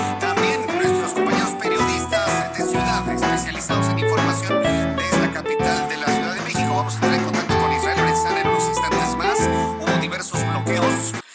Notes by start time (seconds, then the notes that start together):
Already playing: G1 G3 B3 D4 A4
0.22 G4
0.36 G3 B3 D4 A4, snare, hi-hat pedal
0.68 F#4, snare
0.83 G1 G3 B3 D4 A4, brush sweep, kick
1.16 A3 B3 D4 G4
1.31 F#1 G3 B3 D4 A4, snare, hi-hat pedal
1.64 F#3 B3 E4 A4
1.79 E1 E3 B3 E4 F#4 B4, brush sweep, kick
2.12 E5
2.26 E3 B3 E4 F#4 B4, snare, hi-hat pedal
2.58 F#3 B3 E4 F#4
2.74 B1 E3 B3 E4 F#4 B4, brush sweep, kick
3.06 F#3 B3 E4 F#4
3.22 E3 B3 E4 F#4 B4, snare, hi-hat pedal
3.54 snare
3.69 A1 E3 G3 C#4 E4 A4 C#5, brush sweep, kick
4.02 A4
4.17 E3 G3 C#4 E4 A4 C#5, snare, hi-hat pedal
4.49 A3 C#4 E4 G4 D5
4.64 E1 E3 G3 C#4 E4 A4 E5, brush sweep, kick
4.98 C#5
5.12 E3 G3 C#4 E4 A4 B4, snare, hi-hat pedal
5.46 A4
5.59 D2 D3 A3 C4 F#4 A4, brush sweep, kick
6.06 D3 A3 C4 F#4 A4, snare, hi-hat pedal
6.23 snare
6.38 snare
6.54 A1 D3 A3 C4 F#4 A4, brush sweep, kick
7.01 D3 A3 C4 D4 F#4 A4, snare, hi-hat pedal
7.17 snare
7.33 snare
7.49 E2 E3 B3 E4 G4 A4, brush sweep, kick, crash
7.83 G4
7.96 E3 B3 E4 G4 A4, snare, hi-hat pedal
8.29 G4, snare
8.43 B1 E3 B3 E4 G4 A4, brush sweep, kick
8.77 B4
8.91 E3 G3 B3 E4 G4, snare, hi-hat pedal
9.24 A4
9.38 E2 E3 G3 A3 C4 E4 G4 A4, brush sweep, kick
9.86 E3 G3 C4 E4 A4, snare, hi-hat pedal
10.34 A2 E3 G3 C4 E4 A4, brush sweep, kick
10.65 A3 C4 E4 G4
10.81 E3 G3 C4 E4 A4, snare, hi-hat pedal
11.13 snare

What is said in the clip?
también nuestros compañeros periodistas de ciudad especializados en información de esta capital de la Ciudad de México. Vamos a entrar en contacto con Israel Lorenzana en unos instantes más. Hubo diversos bloqueos